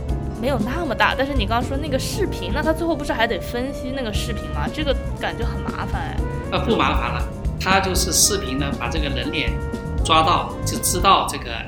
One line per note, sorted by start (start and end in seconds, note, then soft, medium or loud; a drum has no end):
0.00 0.11 C4 medium
0.00 0.11 E4 medium
0.00 0.12 F#4 medium
0.00 0.11 A5 medium
0.08 0.28 C#2 loud
0.08 1.58 B3 medium
0.08 1.58 D#4 medium
0.08 1.59 F4 medium
0.08 1.59 G#4 medium
0.08 kick loud
0.08 closed hi-hat medium
0.08 shaker medium
0.23 shaker soft
0.35 closed hi-hat medium
0.35 shaker medium
0.47 0.61 C#2 medium
0.47 shaker soft
0.59 0.79 B1 medium
0.59 1.08 C#5 loud
0.59 snare loud
0.59 closed hi-hat medium
0.59 shaker medium
0.74 shaker soft
0.85 closed hi-hat medium
0.98 shaker soft
1.11 1.58 C#5 loud
1.11 closed hi-hat medium
1.11 shaker medium
1.24 shaker soft
1.36 1.55 G#1 medium
1.36 kick medium
1.36 closed hi-hat medium
1.50 shaker soft
1.61 1.81 F1 medium
1.61 2.12 C4 medium
1.61 2.12 D#4 medium
1.61 2.12 G4 medium
1.61 2.13 A4 medium
1.61 snare loud
1.61 closed hi-hat medium
1.61 shaker medium
1.74 kick medium
1.74 shaker medium
1.86 2.06 A1 medium
1.86 2.11 C5 medium
1.86 closed hi-hat medium
2.01 shaker soft
2.11 2.31 A#1 loud
2.11 4.11 B3 medium
2.11 4.11 D4 medium
2.11 4.11 F4 medium
2.11 4.12 G#4 medium
2.11 2.85 A#4 medium
2.11 closed hi-hat medium
2.11 shaker medium
2.25 shaker soft
2.37 closed hi-hat medium
2.37 shaker soft
2.50 2.63 A#1 loud
2.50 kick medium
2.50 shaker soft
2.63 2.82 B1 medium
2.63 snare loud
2.63 closed hi-hat loud
2.63 shaker medium
2.77 shaker soft
2.88 3.12 D5 loud
2.88 open hi-hat medium
3.01 shaker soft
3.15 3.62 D5 loud
3.67 4.07 D5 loud
4.07 4.17 D5 medium
4.14 4.34 C#2 loud
4.14 7.92 C#3 medium
4.14 7.91 G#3 medium
4.14 6.13 B3 medium
4.14 7.91 B3 medium
4.14 7.91 D#4 medium
4.14 6.13 D#4 medium
4.14 9.94 F4 medium
4.14 6.14 F4 medium
4.14 9.94 A#4 medium
4.14 6.14 A#4 medium
4.14 4.69 D#5 loud
4.14 kick loud
4.14 crash loud
4.14 shaker medium
4.28 closed hi-hat soft
4.28 shaker soft
4.41 closed hi-hat medium
4.41 shaker medium
4.53 4.62 C#2 medium
4.53 closed hi-hat soft
4.53 shaker medium
4.67 5.11 C#5 loud
4.67 snare loud
4.67 shaker medium
4.79 4.88 A#1 medium
4.79 closed hi-hat soft
4.79 shaker soft
4.91 kick medium
4.91 open hi-hat medium
4.91 shaker soft
5.04 5.13 B1 medium
5.04 closed hi-hat soft
5.04 shaker medium
5.10 5.20 A4 medium
5.17 5.96 A#4 loud
5.17 closed hi-hat medium
5.17 shaker medium
5.29 closed hi-hat soft
5.29 shaker soft
5.42 5.61 C#2 medium
5.42 kick medium
5.42 closed hi-hat medium
5.55 closed hi-hat soft
5.55 shaker soft
5.68 snare loud
5.68 shaker medium
5.80 5.89 A#1 medium
5.80 closed hi-hat soft
5.80 shaker medium
5.92 6.02 B1 medium
5.92 6.19 G#4 medium
5.92 kick loud
5.92 open hi-hat medium
5.92 shaker soft
6.05 6.15 C2 medium
6.05 closed hi-hat medium
6.05 shaker soft
6.17 6.37 C#2 medium
6.17 7.91 B3 medium
6.17 7.91 D#4 medium
6.17 7.92 F4 medium
6.17 7.92 A#4 medium
6.17 6.46 B4 loud
6.17 kick loud
6.17 closed hi-hat medium
6.17 shaker medium
6.30 closed hi-hat soft
6.30 shaker soft
6.44 7.45 C#5 loud
6.44 closed hi-hat medium
6.44 shaker medium
6.56 6.66 C#2 medium
6.56 closed hi-hat medium
6.56 shaker medium
6.70 snare loud
6.70 shaker medium
6.82 6.91 F2 medium
6.82 closed hi-hat soft
6.82 shaker soft
6.94 kick medium
6.94 open hi-hat medium
6.94 shaker soft
7.06 7.16 D#2 medium
7.06 snare soft
7.06 closed hi-hat soft
7.06 shaker soft
7.20 kick medium
7.20 closed hi-hat medium
7.20 shaker medium
7.32 closed hi-hat soft
7.32 shaker soft
7.44 7.63 D#2 medium
7.44 kick loud
7.44 closed hi-hat medium
7.58 closed hi-hat soft
7.58 shaker soft
7.70 7.95 F2 medium
7.70 8.18 C#5 loud
7.70 snare loud
7.70 shaker medium
7.83 closed hi-hat soft
7.83 shaker medium
7.94 8.33 D#2 loud
7.94 9.96 D#3 medium
7.94 11.04 A#3 medium
7.94 9.94 C#4 medium
7.94 9.96 C#4 medium
7.94 9.94 F4 medium
7.94 9.96 G4 medium
7.94 9.94 G4 medium
7.94 9.95 C#5 medium
7.94 kick loud
7.94 open hi-hat medium
7.94 shaker soft
8.08 closed hi-hat medium
8.08 shaker soft
8.21 8.76 D#5 loud
8.21 closed hi-hat medium
8.21 shaker medium
8.33 closed hi-hat soft
8.33 shaker soft
8.47 closed hi-hat medium
8.47 shaker medium
8.58 8.68 D#2 medium
8.58 closed hi-hat soft
8.58 shaker medium
8.72 9.27 C#5 loud
8.72 snare loud
8.72 shaker medium
8.85 8.94 D#2 medium
8.85 closed hi-hat medium
8.85 shaker soft
8.96 kick loud
8.96 open hi-hat medium
8.96 shaker medium
9.09 9.19 C2 medium
9.09 snare soft
9.09 closed hi-hat soft
9.09 shaker soft
9.22 10.00 A#4 loud
9.22 closed hi-hat medium
9.22 shaker medium
9.35 closed hi-hat medium
9.35 shaker soft
9.47 9.66 C#2 medium
9.47 kick loud
9.47 closed hi-hat medium
9.60 closed hi-hat soft
9.60 shaker soft
9.72 snare loud
9.72 shaker medium
9.85 9.95 D#2 medium
9.85 closed hi-hat soft
9.85 shaker medium
9.97 10.36 G#1 medium
9.97 11.04 F#3 medium
9.97 11.04 G#3 medium
9.97 11.04 C4 medium
9.97 11.04 F4 medium
9.97 11.04 F#4 medium
9.97 10.05 A4 medium
9.97 kick loud
9.97 open hi-hat medium
9.97 shaker soft
10.01 10.23 G#4 medium
10.06 11.04 A#4 medium
10.10 closed hi-hat medium
10.10 shaker soft
10.24 10.43 C5 medium
10.24 closed hi-hat medium
10.24 shaker medium
10.36 closed hi-hat soft
10.36 shaker soft
10.44 10.54 B4 medium
10.50 11.04 C5 medium
10.50 closed hi-hat medium
10.50 shaker medium
10.62 10.71 G#1 medium
10.62 closed hi-hat medium
10.62 shaker soft
10.75 snare loud
10.75 shaker medium
10.86 10.96 G#1 medium
10.86 closed hi-hat medium
10.86 shaker soft
11.00 kick medium
11.00 closed hi-hat medium
11.00 shaker soft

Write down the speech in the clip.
没有那么大，但是你刚刚说那个视频，那他最后不是还得分析那个视频吗？这个感觉很麻烦哎。呃，不麻烦了，他就是视频呢，把这个人脸抓到，就知道这个